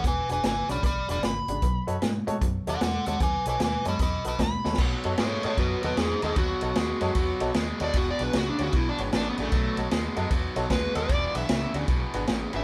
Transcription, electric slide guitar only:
0.07 B4 G#5
0.32 B4 G#5
0.46 B4 G#5
0.71 D5 B5
0.86 D5 B5
1.11 D5 B5
1.25 B5
2.69 A4 F#5
2.83 A4 F#5
3.08 A4 F#5
3.22 B4 G#5
3.49 B4 G#5
3.63 B4 G#5
3.88 D#5 B5
4.03 D#5 B5
4.28 D#5 B5
4.43 B5
5.20 A4 C#5
5.45 A4 C#5
5.59 F#4 B4
5.84 F#4 B4
6.00 D#4 G#4
6.24 D#4 G#4
6.39 F#4
7.84 D5
7.97 F#4
8.11 D5
8.23 B4
8.37 F#4
8.50 D4
8.63 F#4
8.77 E4
8.89 D4
9.16 D4
9.29 B3
9.42 A3
10.72 B4
10.97 B4
11.12 D5
11.38 E5
12.56 E5

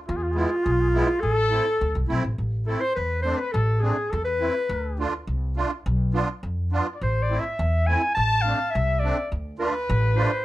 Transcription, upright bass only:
0.09 E2
0.66 B1
1.23 A1
1.81 D2
1.95 C2
2.10 B1
2.24 A1
2.38 A1
2.97 E2
3.54 A1
4.13 E2
4.69 D2
5.27 C2
5.86 B1
6.43 F2
7.01 A1
7.59 E2
8.17 A1
8.75 C2
9.32 D2
9.89 A1

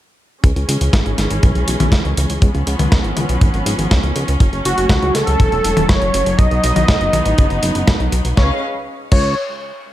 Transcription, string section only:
0.43 E3 G#3 C#4
2.42 F3 B3 C#4
4.40 F#3 A3
6.39 B3 D#4
8.37 C#4 G#4 B4 D#5 F5

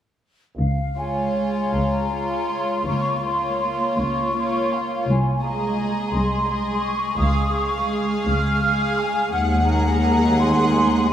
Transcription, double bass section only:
0.58 C#2
1.74 C#2
2.86 C#2
3.99 C#2
5.08 C2
6.12 C2
7.19 C#2
8.27 C#2
9.33 D#2

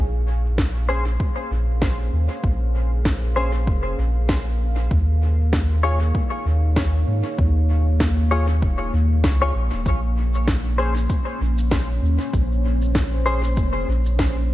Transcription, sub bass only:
Already playing: A#1
1.51 A#1
2.13 D#2
2.44 A#1
3.67 F1
3.98 A#1
4.91 D#2
6.45 D#2
7.07 G#2
7.38 D#2
8.62 D#1
8.93 D#2
9.24 C#2
9.54 A#1
9.72 D#1
9.86 A#1
11.41 A#1
12.02 D#2
12.33 A#1
13.57 F1
13.88 A#1

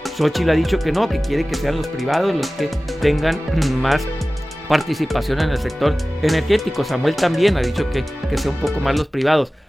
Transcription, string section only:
Already playing: B2 D4 F#4 B4
0.65 E3 E4 G4
3.02 A4
5.40 B2 D4 F#4 B4
7.78 A4

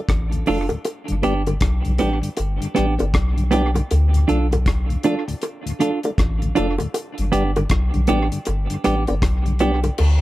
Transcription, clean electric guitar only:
0.47 D4 F4 A4
1.23 B3 D4 G4
1.99 B3 D4 G4
2.75 B3 D4 G4
3.51 B3 D4 G4
3.75 muted clean electric guitar stroke
4.28 D4 F4 A4
5.04 D4 F4 A4
5.80 D4 F4 A4
6.55 D4 F4 A4
7.32 B3 D4 G4
8.08 B3 D4 G4
8.84 B3 D4 G4
9.60 B3 D4 G4
9.85 muted clean electric guitar stroke

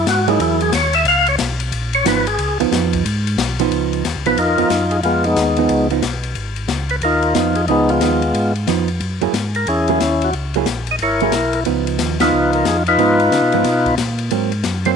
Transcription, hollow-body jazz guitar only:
0.28 F#3 A#3 E4 G#4
2.06 F3 B3 D#4
2.60 F3 B3 D#4
3.60 F3 B3 D#4
4.26 F3 B3 D#4
4.58 F3 B3 D#4
5.58 F3 B3 D#4
5.91 F3 B3 D#4
7.35 F3 B3 D#4
7.69 F3 B3 D#4
8.02 F3 B3 D#4
8.68 F3 B3 D#4
9.21 F#3 A#3 E4 G#4
9.89 F#3 A#3 E4 G#4
10.56 F#3 A#3 E4 G#4
11.22 F#3 A#3 E4 G#4
11.66 F3 B3 D#4
12.20 F3 B3 D#4
12.99 F3 B3 D#4
13.54 F3 B3 D#4
14.31 F#3 A#3 C4
14.86 F#3 A#3 C4

